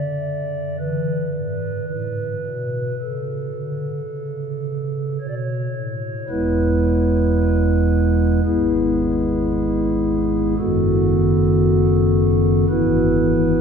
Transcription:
0.00 0.77 D3 medium
0.00 0.77 D5 medium
0.80 1.26 E3 medium
0.80 1.85 B4 medium
1.34 1.81 G#2 medium
1.89 2.35 A2 medium
1.89 2.95 B4 medium
2.45 2.91 B2 soft
3.01 3.47 C#3 soft
3.01 5.18 A4 medium
3.55 4.02 D3 soft
4.09 5.17 C#3 soft
5.21 5.67 B2 soft
5.21 5.27 C#5 medium
5.29 5.34 D5 medium
5.35 6.26 C#5 medium
5.75 6.21 A2 medium
6.29 8.41 E1 medium
6.29 8.41 E2 medium
6.29 8.41 G#3 soft
6.29 8.41 B3 soft
6.29 8.40 E4 soft
6.29 8.41 B4 medium
8.45 10.55 G#1 medium
8.45 10.55 G#2 medium
8.45 10.55 G#3 soft
8.45 10.55 B3 soft
8.45 10.55 E4 soft
8.45 10.55 G#4 medium
10.58 12.65 F#1 medium
10.58 12.66 F#2 medium
10.58 12.66 D#3 soft
10.58 12.66 B3 medium
10.58 12.66 F#4 medium
10.58 12.65 A4 medium
12.69 13.61 G#1 medium
12.69 13.61 G#2 medium
12.69 13.61 E3 medium
12.69 13.61 B3 medium
12.69 13.61 E4 medium
12.69 13.61 B4 medium

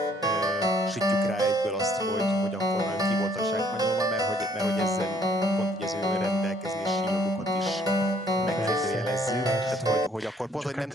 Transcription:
0.23 0.48 E3 medium
0.23 0.42 C#5 medium
0.42 0.62 D5 medium
0.62 0.87 F#3 medium
0.62 0.87 E5 medium
1.01 1.26 G3 medium
1.01 1.26 D5 medium
1.39 1.64 C4 medium
1.39 1.65 C5 medium
1.80 2.00 B3 loud
1.80 2.95 E5 medium
2.00 2.20 A3 medium
2.20 2.45 G3 medium
2.60 2.79 F#3 medium
2.80 2.99 E3 loud
3.00 3.24 G3 medium
3.00 3.77 D5 medium
3.39 3.58 A3 medium
3.59 3.79 B3 loud
3.79 4.05 C4 medium
3.79 3.99 C5 medium
4.00 4.20 D5 medium
4.19 4.45 B3 medium
4.19 4.39 E5 medium
4.40 4.60 F#5 medium
4.60 4.80 G3 medium
4.60 7.41 G5 medium
4.79 5.00 F#3 medium
5.00 5.21 E3 medium
5.22 5.42 F#3 medium
5.42 5.67 G3 medium
5.82 6.03 E3 medium
6.03 6.23 F#3 medium
6.24 6.49 G3 medium
6.65 6.84 E3 medium
6.85 7.05 F#3 medium
7.07 7.32 G3 medium
7.46 7.66 F#3 medium
7.66 7.86 E3 medium
7.86 8.11 G3 medium
7.86 8.64 B4 medium
8.27 8.46 F#3 loud
8.48 8.67 E3 medium
8.67 8.92 D3 medium
8.67 9.44 D5 medium
9.07 9.26 C3 medium
9.27 9.46 B2 medium
9.46 9.71 C3 medium
9.46 9.71 E5 medium
9.86 10.05 D3 medium
9.86 10.07 C5 medium

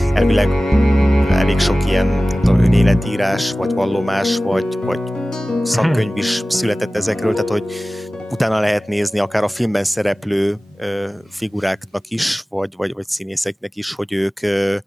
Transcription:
0.00 0.57 F#1 medium
0.00 1.29 F#2 medium
0.00 2.97 C#3 medium
0.00 1.27 F4 soft
0.17 0.72 A#3 medium
0.44 1.00 F#3 medium
0.72 1.22 C#2 medium
0.72 1.89 A#3 soft
1.00 1.64 F#3 soft
1.30 2.30 F#1 medium
1.30 2.45 F#2 medium
1.61 3.00 F4 medium
1.90 3.06 A#3 soft
2.17 3.91 F#3 soft
2.43 2.94 A#1 medium
2.43 2.74 G#2 soft
2.75 3.03 A#2 soft
3.03 4.81 B2 medium
3.33 4.79 D#4 soft
3.62 4.22 A#3 soft
3.91 4.51 F#3 soft
4.22 4.85 A#3 soft
4.51 5.80 F#3 soft
4.82 6.95 B2 medium
5.15 5.32 C#4 soft
5.32 6.95 D#4 soft
5.48 6.17 A#3 soft
5.81 6.53 F#3 soft
6.18 6.90 A#3 soft
6.54 6.89 F#3 soft
6.95 11.81 F#2 soft
7.04 11.90 F#3 soft
7.14 12.00 A#3 soft
7.24 8.13 F4 soft
7.34 8.19 A#4 soft
8.13 12.98 C#5 soft
8.20 13.05 F#5 soft

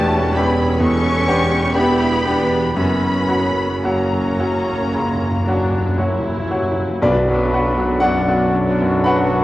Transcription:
0.00 2.78 E1 medium
0.00 2.72 E2 medium
0.00 2.79 E2 loud
0.00 0.33 A3 loud
0.00 0.36 B3 medium
0.00 0.81 C#4 medium
0.00 0.36 D4 medium
0.00 0.36 F#4 medium
0.00 0.36 G4 medium
0.00 0.34 A5 loud
0.00 0.36 A5 loud
0.36 0.77 B3 medium
0.36 0.81 B3 loud
0.36 0.77 D4 medium
0.36 0.81 E4 loud
0.36 0.77 G4 medium
0.36 0.81 B5 loud
0.36 0.81 B5 medium
0.80 1.25 B2 medium
0.80 1.75 B3 medium
0.80 1.75 C#4 loud
0.80 1.26 A4 medium
0.80 1.75 C#6 loud
0.80 1.73 C#6 loud
1.27 1.71 B3 medium
1.27 1.71 D4 medium
1.27 2.77 G4 loud
1.27 1.72 G4 medium
1.75 2.21 B3 medium
1.75 2.75 B3 loud
1.75 2.21 D4 medium
1.75 2.25 E4 medium
1.75 2.21 G4 medium
1.75 2.74 B5 loud
1.75 2.75 B5 loud
2.26 2.73 B3 medium
2.26 2.76 D4 medium
2.26 2.73 D4 medium
2.26 2.74 G4 medium
2.76 6.80 F#1 medium
2.76 6.79 F#2 medium
2.76 3.27 F#2 medium
2.76 2.84 F#2 soft
2.76 3.81 B3 loud
2.76 3.71 C#4 medium
2.76 3.73 F#4 medium
2.76 3.81 B5 loud
2.93 3.00 F#2 soft
3.01 3.08 F#2 soft
3.18 3.25 F#2 soft
3.26 3.34 F#2 soft
3.26 3.79 F#3 medium
3.26 3.79 C#4 medium
3.26 3.79 F#4 medium
3.35 3.42 F#2 medium
3.60 3.68 F#2 soft
3.69 3.76 F#2 medium
3.77 3.85 F#2 medium
3.83 4.35 F#3 medium
3.83 6.49 A#3 medium
3.83 5.42 C#4 medium
3.83 4.35 C#4 medium
3.83 4.35 F#4 medium
3.83 6.49 A#5 loud
3.83 6.50 A#5 medium
3.87 3.95 F#2 soft
3.96 4.03 F#2 medium
4.04 4.11 F#2 medium
4.13 4.20 F#2 medium
4.22 4.29 F#2 medium
4.30 4.38 F#2 medium
4.39 4.46 F#2 medium
4.39 4.89 F#3 medium
4.39 4.89 C#4 medium
4.39 4.89 F#4 medium
4.56 4.64 F#2 medium
4.72 4.80 F#2 medium
4.81 4.89 F#2 medium
4.90 4.97 F#2 medium
4.94 5.44 C#2 medium
4.94 5.05 F#2 medium
5.06 5.13 F#2 medium
5.15 5.21 F#2 medium
5.22 5.30 F#2 medium
5.31 5.38 F#2 medium
5.39 5.47 F#2 medium
5.45 5.55 F#2 medium
5.45 5.94 F#3 medium
5.45 5.94 C#4 medium
5.45 5.97 D4 medium
5.45 5.94 F#4 medium
5.57 5.63 F#2 medium
5.64 5.71 F#2 medium
5.72 5.79 F#2 medium
5.80 5.87 F#2 medium
5.89 5.96 F#2 medium
5.97 6.03 F#2 medium
5.97 6.46 F#3 medium
5.97 6.46 C#4 medium
5.97 7.02 E4 medium
5.97 6.47 F#4 medium
6.04 6.12 F#2 medium
6.13 6.19 F#2 loud
6.20 6.28 F#2 loud
6.29 6.36 F#2 loud
6.37 6.45 F#2 loud
6.46 6.53 F#2 loud
6.51 6.61 F#2 loud
6.51 6.98 F#3 medium
6.51 6.98 C#4 medium
6.51 6.98 F#4 medium
6.63 6.70 F#2 loud
6.71 6.78 F#2 loud
6.80 6.87 F#2 loud
6.88 6.95 F#2 loud
7.01 9.44 B1 loud
7.01 9.02 B1 medium
7.01 9.44 B1 medium
7.01 8.49 B2 loud
7.01 9.44 B2 medium
7.01 9.44 F#3 medium
7.01 7.25 B3 medium
7.01 9.44 D4 medium
7.01 7.25 D4 medium
7.01 7.97 D4 medium
7.01 9.44 F#4 medium
7.01 8.04 B4 loud
7.01 7.98 B4 medium
7.01 7.26 B4 medium
7.01 7.97 D5 loud
7.01 tam-tam medium
7.27 7.67 F#3 medium
7.27 7.52 B3 medium
7.27 7.53 D4 medium
7.27 7.52 F#4 medium
7.53 7.77 B3 medium
7.53 7.77 D4 medium
7.53 7.92 F#4 medium
7.53 7.77 B4 medium
7.76 8.17 F#3 medium
7.76 8.01 B3 medium
7.76 8.02 D4 medium
7.76 8.01 F#4 medium
8.00 8.43 F#2 medium
8.00 8.26 B3 medium
8.00 8.25 D4 medium
8.00 8.27 F#4 medium
8.00 8.25 B4 medium
8.00 9.02 D5 medium
8.00 9.08 D5 loud
8.00 9.01 F#5 loud
8.27 8.53 B3 medium
8.27 8.54 D4 medium
8.27 8.53 F#4 medium
8.27 8.70 F#4 medium
8.53 8.96 F#3 medium
8.53 8.80 B3 medium
8.53 8.79 D4 medium
8.53 8.80 B4 medium
8.79 9.21 F#2 medium
8.79 9.06 B3 medium
8.79 9.06 D4 medium
8.79 9.05 F#4 medium
9.04 9.44 F#3 medium
9.04 9.30 B3 medium
9.04 9.30 D4 medium
9.04 9.44 B4 medium
9.04 9.30 B4 medium
9.04 9.44 F#5 medium
9.04 9.44 F#5 loud
9.04 9.44 B5 loud
9.32 9.44 F#2 medium
9.32 9.44 B3 medium
9.32 9.44 D4 medium
9.32 9.44 F#4 medium

